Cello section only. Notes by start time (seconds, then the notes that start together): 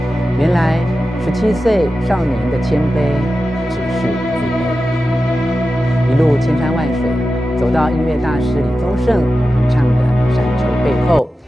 Already playing: B2 F#3 D4 B4
2.55 E4
7.73 B2
8.24 G#3
9.13 D#4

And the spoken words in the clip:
原来十七岁少年的谦卑只是自卑。一路千山万水，走到音乐大师李宗盛吟唱的《山丘》背后，